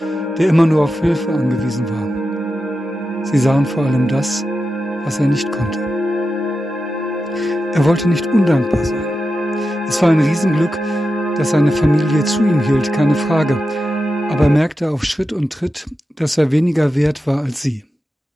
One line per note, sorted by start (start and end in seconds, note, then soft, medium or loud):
0.00 2.13 G3 medium
0.00 14.56 G#3 medium
0.00 8.12 D#4 medium
0.00 9.02 A#4 medium
0.00 14.56 C5 medium
0.00 6.79 G#5 medium
1.89 14.56 F4 medium
6.80 14.56 G#5 medium
7.09 14.56 G#4 medium